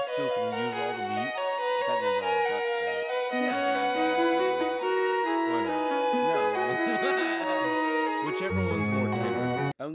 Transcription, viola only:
0, 0, Header, 1, 2, 480
1, 0, Start_track
1, 0, Key_signature, 5, "major"
1, 0, Tempo, 860832
1, 294, Time_signature, 3, 2, 24, 8
1, 5418, End_track
2, 0, Start_track
2, 0, Title_t, "Viola"
2, 0, Program_c, 0, 41
2, 1846, Note_on_c, 0, 59, 80
2, 1969, Note_on_c, 0, 61, 87
2, 1978, Note_off_c, 0, 59, 0
2, 2205, Note_off_c, 0, 61, 0
2, 2208, Note_on_c, 0, 63, 89
2, 2322, Note_off_c, 0, 63, 0
2, 2325, Note_on_c, 0, 64, 81
2, 2444, Note_off_c, 0, 64, 0
2, 2447, Note_on_c, 0, 66, 90
2, 2491, Note_off_c, 0, 66, 0
2, 2564, Note_on_c, 0, 63, 81
2, 2609, Note_off_c, 0, 63, 0
2, 2687, Note_on_c, 0, 66, 96
2, 2923, Note_off_c, 0, 66, 0
2, 2928, Note_on_c, 0, 64, 89
2, 3169, Note_on_c, 0, 63, 86
2, 3178, Note_off_c, 0, 64, 0
2, 3289, Note_off_c, 0, 63, 0
2, 3292, Note_on_c, 0, 61, 76
2, 3337, Note_off_c, 0, 61, 0
2, 3414, Note_on_c, 0, 59, 80
2, 3459, Note_off_c, 0, 59, 0
2, 3534, Note_on_c, 0, 68, 88
2, 3656, Note_on_c, 0, 66, 84
2, 3664, Note_off_c, 0, 68, 0
2, 3773, Note_off_c, 0, 66, 0
2, 3776, Note_on_c, 0, 64, 78
2, 3889, Note_off_c, 0, 64, 0
2, 3892, Note_on_c, 0, 66, 92
2, 4017, Note_on_c, 0, 64, 79
2, 4026, Note_off_c, 0, 66, 0
2, 4138, Note_on_c, 0, 63, 97
2, 4146, Note_off_c, 0, 64, 0
2, 4610, Note_off_c, 0, 63, 0
2, 4613, Note_on_c, 0, 66, 69
2, 4734, Note_on_c, 0, 70, 69
2, 4742, Note_off_c, 0, 66, 0
2, 4855, Note_on_c, 0, 68, 67
2, 4863, Note_off_c, 0, 70, 0
2, 4971, Note_on_c, 0, 66, 66
2, 4979, Note_off_c, 0, 68, 0
2, 5418, Note_off_c, 0, 66, 0
2, 5418, End_track
0, 0, End_of_file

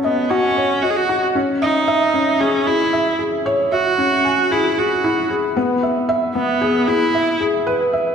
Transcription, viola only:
0, 0, Header, 1, 2, 480
1, 0, Start_track
1, 0, Tempo, 526316
1, 1233, Time_signature, 4, 2, 24, 8
1, 7431, End_track
2, 0, Start_track
2, 0, Title_t, "Viola"
2, 0, Program_c, 0, 41
2, 35, Note_on_c, 0, 59, 69
2, 270, Note_on_c, 0, 61, 80
2, 284, Note_off_c, 0, 59, 0
2, 749, Note_on_c, 0, 66, 78
2, 762, Note_off_c, 0, 61, 0
2, 820, Note_on_c, 0, 68, 68
2, 834, Note_off_c, 0, 66, 0
2, 878, Note_on_c, 0, 66, 77
2, 892, Note_off_c, 0, 68, 0
2, 1111, Note_off_c, 0, 66, 0
2, 1477, Note_on_c, 0, 63, 84
2, 2194, Note_on_c, 0, 61, 79
2, 2208, Note_off_c, 0, 63, 0
2, 2435, Note_on_c, 0, 64, 78
2, 2449, Note_off_c, 0, 61, 0
2, 2914, Note_off_c, 0, 64, 0
2, 3395, Note_on_c, 0, 66, 99
2, 4120, Note_on_c, 0, 64, 88
2, 4134, Note_off_c, 0, 66, 0
2, 4362, Note_on_c, 0, 66, 75
2, 4376, Note_off_c, 0, 64, 0
2, 4838, Note_off_c, 0, 66, 0
2, 5791, Note_on_c, 0, 59, 76
2, 6272, Note_on_c, 0, 64, 89
2, 6286, Note_off_c, 0, 59, 0
2, 6752, Note_off_c, 0, 64, 0
2, 7431, End_track
0, 0, End_of_file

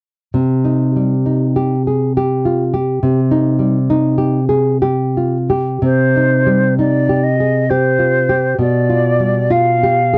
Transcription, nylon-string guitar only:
0, 0, Header, 1, 2, 480
1, 0, Start_track
1, 0, Key_signature, -3, "minor"
1, 0, Tempo, 917431
1, 173, Time_signature, 3, 2, 24, 8
1, 1131, Tempo, 863309
1, 2091, Tempo, 964630
1, 3531, Tempo, 910470
1, 5322, End_track
2, 0, Start_track
2, 0, Title_t, "Nylon-string guitar"
2, 0, Program_c, 0, 24
2, 178, Note_on_c, 0, 48, 46
2, 338, Note_on_c, 0, 63, 36
2, 504, Note_on_c, 0, 55, 35
2, 595, Note_off_c, 0, 63, 0
2, 659, Note_on_c, 0, 63, 36
2, 757, Note_off_c, 0, 55, 0
2, 817, Note_on_c, 0, 67, 34
2, 913, Note_off_c, 0, 63, 0
2, 978, Note_off_c, 0, 67, 0
2, 980, Note_on_c, 0, 68, 29
2, 1133, Note_off_c, 0, 68, 0
2, 1136, Note_on_c, 0, 67, 40
2, 1293, Note_on_c, 0, 65, 32
2, 1392, Note_off_c, 0, 67, 0
2, 1451, Note_on_c, 0, 67, 40
2, 1453, Note_off_c, 0, 65, 0
2, 1592, Note_off_c, 0, 48, 0
2, 1613, Note_on_c, 0, 48, 52
2, 1704, Note_off_c, 0, 67, 0
2, 1771, Note_on_c, 0, 63, 43
2, 1926, Note_on_c, 0, 55, 45
2, 2026, Note_off_c, 0, 63, 0
2, 2097, Note_on_c, 0, 63, 41
2, 2180, Note_off_c, 0, 55, 0
2, 2236, Note_on_c, 0, 67, 40
2, 2337, Note_off_c, 0, 63, 0
2, 2388, Note_off_c, 0, 67, 0
2, 2390, Note_on_c, 0, 68, 37
2, 2552, Note_off_c, 0, 68, 0
2, 2554, Note_on_c, 0, 67, 48
2, 2729, Note_on_c, 0, 65, 32
2, 2828, Note_off_c, 0, 67, 0
2, 2892, Note_on_c, 0, 67, 40
2, 2900, Note_off_c, 0, 65, 0
2, 3043, Note_off_c, 0, 48, 0
2, 3052, Note_on_c, 0, 48, 47
2, 3059, Note_off_c, 0, 67, 0
2, 3223, Note_on_c, 0, 63, 36
2, 3374, Note_on_c, 0, 55, 39
2, 3471, Note_off_c, 0, 63, 0
2, 3535, Note_on_c, 0, 63, 33
2, 3627, Note_off_c, 0, 55, 0
2, 3695, Note_on_c, 0, 67, 35
2, 3792, Note_off_c, 0, 63, 0
2, 3855, Note_off_c, 0, 67, 0
2, 3858, Note_on_c, 0, 68, 27
2, 4015, Note_off_c, 0, 68, 0
2, 4018, Note_on_c, 0, 67, 39
2, 4167, Note_on_c, 0, 65, 29
2, 4268, Note_off_c, 0, 67, 0
2, 4327, Note_off_c, 0, 65, 0
2, 4327, Note_on_c, 0, 67, 36
2, 4461, Note_off_c, 0, 48, 0
2, 4482, Note_on_c, 0, 47, 41
2, 4486, Note_off_c, 0, 67, 0
2, 4645, Note_on_c, 0, 65, 37
2, 4805, Note_on_c, 0, 55, 36
2, 4902, Note_off_c, 0, 65, 0
2, 4966, Note_on_c, 0, 65, 37
2, 5064, Note_off_c, 0, 55, 0
2, 5139, Note_on_c, 0, 67, 38
2, 5226, Note_off_c, 0, 65, 0
2, 5299, Note_on_c, 0, 68, 31
2, 5322, Note_off_c, 0, 47, 0
2, 5322, Note_off_c, 0, 67, 0
2, 5322, Note_off_c, 0, 68, 0
2, 5322, End_track
0, 0, End_of_file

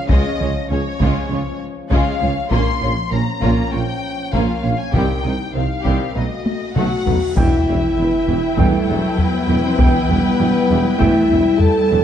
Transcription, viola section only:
0, 0, Header, 1, 2, 480
1, 0, Start_track
1, 0, Tempo, 606061
1, 73, Time_signature, 4, 2, 24, 8
1, 9532, End_track
2, 0, Start_track
2, 0, Title_t, "Viola section"
2, 0, Program_c, 0, 48
2, 75, Note_on_c, 0, 61, 52
2, 77, Note_on_c, 0, 56, 57
2, 297, Note_off_c, 0, 61, 0
2, 299, Note_off_c, 0, 56, 0
2, 317, Note_on_c, 0, 56, 49
2, 318, Note_on_c, 0, 61, 37
2, 381, Note_off_c, 0, 56, 0
2, 382, Note_off_c, 0, 61, 0
2, 552, Note_on_c, 0, 56, 42
2, 552, Note_on_c, 0, 61, 45
2, 615, Note_off_c, 0, 61, 0
2, 616, Note_off_c, 0, 56, 0
2, 797, Note_on_c, 0, 61, 54
2, 798, Note_on_c, 0, 56, 55
2, 1018, Note_off_c, 0, 61, 0
2, 1019, Note_off_c, 0, 56, 0
2, 1037, Note_on_c, 0, 61, 40
2, 1040, Note_on_c, 0, 56, 38
2, 1101, Note_off_c, 0, 61, 0
2, 1103, Note_off_c, 0, 56, 0
2, 1512, Note_on_c, 0, 56, 58
2, 1513, Note_on_c, 0, 61, 66
2, 1736, Note_off_c, 0, 56, 0
2, 1736, Note_off_c, 0, 61, 0
2, 1752, Note_on_c, 0, 56, 44
2, 1753, Note_on_c, 0, 61, 46
2, 1815, Note_off_c, 0, 56, 0
2, 1816, Note_off_c, 0, 61, 0
2, 1988, Note_on_c, 0, 58, 52
2, 1992, Note_on_c, 0, 61, 56
2, 2213, Note_off_c, 0, 58, 0
2, 2216, Note_off_c, 0, 61, 0
2, 2227, Note_on_c, 0, 58, 42
2, 2231, Note_on_c, 0, 61, 39
2, 2290, Note_off_c, 0, 58, 0
2, 2294, Note_off_c, 0, 61, 0
2, 2473, Note_on_c, 0, 61, 39
2, 2475, Note_on_c, 0, 58, 40
2, 2536, Note_off_c, 0, 61, 0
2, 2538, Note_off_c, 0, 58, 0
2, 2706, Note_on_c, 0, 61, 53
2, 2708, Note_on_c, 0, 58, 55
2, 2932, Note_off_c, 0, 61, 0
2, 2933, Note_off_c, 0, 58, 0
2, 2942, Note_on_c, 0, 61, 37
2, 2945, Note_on_c, 0, 58, 41
2, 3005, Note_off_c, 0, 61, 0
2, 3009, Note_off_c, 0, 58, 0
2, 3435, Note_on_c, 0, 61, 50
2, 3437, Note_on_c, 0, 58, 49
2, 3657, Note_off_c, 0, 61, 0
2, 3658, Note_off_c, 0, 58, 0
2, 3673, Note_on_c, 0, 58, 37
2, 3674, Note_on_c, 0, 61, 34
2, 3736, Note_off_c, 0, 58, 0
2, 3738, Note_off_c, 0, 61, 0
2, 3915, Note_on_c, 0, 60, 49
2, 3918, Note_on_c, 0, 51, 48
2, 4137, Note_off_c, 0, 60, 0
2, 4139, Note_off_c, 0, 51, 0
2, 4154, Note_on_c, 0, 60, 31
2, 4156, Note_on_c, 0, 51, 30
2, 4217, Note_off_c, 0, 60, 0
2, 4219, Note_off_c, 0, 51, 0
2, 4397, Note_on_c, 0, 60, 33
2, 4399, Note_on_c, 0, 51, 34
2, 4461, Note_off_c, 0, 60, 0
2, 4462, Note_off_c, 0, 51, 0
2, 4637, Note_on_c, 0, 51, 48
2, 4637, Note_on_c, 0, 60, 47
2, 4858, Note_off_c, 0, 51, 0
2, 4858, Note_off_c, 0, 60, 0
2, 4871, Note_on_c, 0, 54, 35
2, 4873, Note_on_c, 0, 57, 31
2, 4935, Note_off_c, 0, 54, 0
2, 4936, Note_off_c, 0, 57, 0
2, 5357, Note_on_c, 0, 57, 44
2, 5358, Note_on_c, 0, 54, 44
2, 5579, Note_off_c, 0, 54, 0
2, 5579, Note_off_c, 0, 57, 0
2, 5592, Note_on_c, 0, 54, 37
2, 5592, Note_on_c, 0, 57, 31
2, 5655, Note_off_c, 0, 54, 0
2, 5655, Note_off_c, 0, 57, 0
2, 5837, Note_on_c, 0, 52, 58
2, 5840, Note_on_c, 0, 64, 52
2, 6058, Note_off_c, 0, 52, 0
2, 6077, Note_on_c, 0, 52, 47
2, 6141, Note_off_c, 0, 52, 0
2, 6311, Note_on_c, 0, 52, 42
2, 6374, Note_off_c, 0, 52, 0
2, 6559, Note_on_c, 0, 52, 41
2, 6623, Note_off_c, 0, 52, 0
2, 6792, Note_on_c, 0, 52, 58
2, 7015, Note_off_c, 0, 52, 0
2, 7036, Note_on_c, 0, 52, 46
2, 7100, Note_off_c, 0, 52, 0
2, 7510, Note_on_c, 0, 52, 48
2, 7574, Note_off_c, 0, 52, 0
2, 7751, Note_on_c, 0, 52, 58
2, 7975, Note_off_c, 0, 52, 0
2, 8002, Note_on_c, 0, 52, 50
2, 8065, Note_off_c, 0, 52, 0
2, 8233, Note_on_c, 0, 52, 53
2, 8296, Note_off_c, 0, 52, 0
2, 8475, Note_on_c, 0, 52, 48
2, 8538, Note_off_c, 0, 52, 0
2, 8704, Note_on_c, 0, 52, 63
2, 8932, Note_off_c, 0, 52, 0
2, 8951, Note_on_c, 0, 52, 52
2, 9014, Note_off_c, 0, 52, 0
2, 9429, Note_on_c, 0, 52, 55
2, 9492, Note_off_c, 0, 52, 0
2, 9532, Note_off_c, 0, 64, 0
2, 9532, End_track
0, 0, End_of_file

